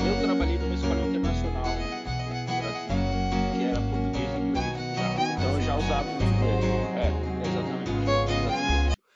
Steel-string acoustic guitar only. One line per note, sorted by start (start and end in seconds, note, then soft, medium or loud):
0.00 0.20 F#2 medium
0.00 0.20 C#3 medium
0.00 0.20 F#3 medium
0.00 0.19 A#3 medium
0.00 0.18 C#4 medium
0.00 0.18 A#4 medium
0.19 0.39 F#3 medium
0.19 0.40 A#3 soft
0.19 0.40 C#4 medium
0.19 0.40 A#4 medium
0.40 0.61 F#3 medium
0.40 0.61 A#3 medium
0.40 0.60 C#4 medium
0.40 0.59 A#4 medium
0.60 0.81 F#3 soft
0.60 0.82 A#3 soft
0.60 0.82 C#4 soft
0.60 0.82 A#4 medium
0.82 1.03 F#2 medium
0.82 1.03 C#3 medium
0.82 1.03 F#3 medium
0.82 1.03 A#3 loud
0.82 1.02 C#4 medium
0.82 1.01 A#4 medium
1.02 1.23 F#3 medium
1.02 1.24 A#3 medium
1.02 1.24 C#4 soft
1.02 1.23 A#4 medium
1.24 1.44 E3 medium
1.24 1.45 B3 medium
1.24 1.44 E4 medium
1.24 1.42 G#4 loud
1.44 1.64 B3 soft
1.44 1.64 E4 medium
1.44 1.65 G#4 medium
1.64 1.85 E3 medium
1.64 1.86 B3 medium
1.64 1.85 E4 medium
1.64 1.84 G#4 medium
1.85 2.05 B3 soft
1.85 2.06 G#4 medium
2.05 2.26 E3 medium
2.05 2.27 B3 medium
2.05 2.27 E4 medium
2.05 2.25 G#4 medium
2.26 2.47 B3 soft
2.26 2.47 E4 soft
2.26 2.48 G#4 soft
2.47 2.68 E3 medium
2.47 2.69 B3 medium
2.47 2.68 E4 medium
2.47 2.67 G#4 medium
2.68 2.90 B3 soft
2.68 2.90 E4 soft
2.68 2.89 G#4 medium
2.89 3.10 F#2 medium
2.89 3.10 C#3 medium
2.89 3.10 F#3 medium
2.89 3.10 A#3 medium
2.89 3.10 C#4 medium
2.89 3.09 F#4 medium
3.10 3.30 F#3 soft
3.10 3.31 A#3 soft
3.10 3.31 C#4 medium
3.10 3.31 F#4 medium
3.31 3.51 F#2 medium
3.31 3.52 C#3 medium
3.31 3.52 F#3 medium
3.31 3.51 A#3 medium
3.31 3.51 C#4 medium
3.31 3.49 F#4 medium
3.51 3.70 F#3 medium
3.51 3.72 A#3 medium
3.51 3.72 C#4 medium
3.51 3.72 F#4 medium
3.72 3.93 F#3 medium
3.72 3.93 A#3 medium
3.72 3.92 C#4 medium
3.72 3.91 F#4 medium
3.92 4.13 F#3 soft
3.92 4.13 A#3 soft
3.92 4.14 C#4 medium
3.92 4.13 F#4 soft
4.13 4.34 F#2 medium
4.13 4.34 C#3 loud
4.13 4.35 F#3 medium
4.13 4.35 A#3 loud
4.13 4.34 C#4 loud
4.13 4.33 F#4 loud
4.34 4.54 F#3 soft
4.34 4.56 A#3 soft
4.34 4.55 C#4 soft
4.34 4.55 F#4 medium
4.55 4.76 B2 medium
4.55 4.76 F#3 medium
4.55 4.76 B3 medium
4.55 4.76 D#4 medium
4.55 4.74 F#4 medium
4.75 4.96 B3 soft
4.75 4.96 D#4 soft
4.75 4.96 F#4 medium
4.96 5.17 B2 medium
4.96 5.17 F#3 medium
4.96 5.17 B3 medium
4.96 5.18 D#4 medium
4.96 5.16 F#4 medium
5.17 5.37 B3 soft
5.17 5.38 D#4 soft
5.17 5.38 F#4 medium
5.37 5.58 F#3 medium
5.37 5.59 B3 medium
5.37 5.58 D#4 medium
5.37 5.57 F#4 medium
5.58 5.79 B3 soft
5.58 5.80 D#4 soft
5.58 5.79 F#4 soft
5.79 6.00 B2 medium
5.79 6.00 F#3 medium
5.79 6.00 B3 medium
5.79 6.00 D#4 medium
5.79 5.98 F#4 medium
5.99 6.20 B3 soft
5.99 6.20 D#4 soft
5.99 6.20 F#4 medium
6.19 6.41 G#2 medium
6.19 6.41 D#3 medium
6.19 6.41 F#3 medium
6.19 6.41 C4 medium
6.19 6.41 D#4 medium
6.19 6.39 G#4 medium
6.40 6.61 F#3 soft
6.40 6.61 C4 medium
6.40 6.61 D#4 medium
6.40 6.61 G#4 medium
6.61 6.82 G#2 medium
6.61 6.82 D#3 medium
6.61 6.82 F#3 medium
6.61 6.82 C4 medium
6.61 6.82 D#4 medium
6.61 6.81 G#4 medium
6.82 7.00 F#3 soft
6.82 7.02 C4 medium
6.82 7.03 D#4 medium
6.82 7.03 G#4 medium
7.02 7.23 F#3 medium
7.02 7.24 C4 medium
7.02 7.23 D#4 medium
7.02 7.22 G#4 medium
7.23 7.43 F#3 soft
7.23 7.44 C4 medium
7.23 7.45 D#4 medium
7.23 7.44 G#4 medium
7.44 7.65 G#2 medium
7.44 7.65 D#3 loud
7.44 7.65 F#3 loud
7.44 7.65 C4 loud
7.44 7.64 D#4 medium
7.44 7.63 G#4 loud
7.64 7.86 F#3 soft
7.64 7.86 C4 medium
7.64 7.86 D#4 medium
7.64 7.85 G#4 medium
7.86 8.06 G#2 medium
7.86 8.07 C#3 medium
7.86 8.07 G#3 loud
7.86 8.06 B3 medium
7.86 8.05 F4 loud
7.86 8.04 G#4 loud
8.05 8.26 G#3 soft
8.05 8.26 B3 soft
8.05 8.27 F4 medium
8.05 8.27 G#4 medium
8.26 8.47 G#2 medium
8.26 8.48 C#3 medium
8.26 8.48 G#3 medium
8.26 8.48 B3 medium
8.26 8.47 F4 medium
8.26 8.46 G#4 medium
8.47 8.66 G#3 soft
8.47 8.67 B3 medium
8.47 8.68 F4 medium
8.47 8.68 G#4 medium
8.67 8.88 G#3 medium
8.67 8.89 B3 medium
8.67 8.88 F4 medium
8.67 8.87 G#4 medium
8.89 8.94 B3 soft
8.89 8.94 F4 soft
8.89 8.94 G#4 soft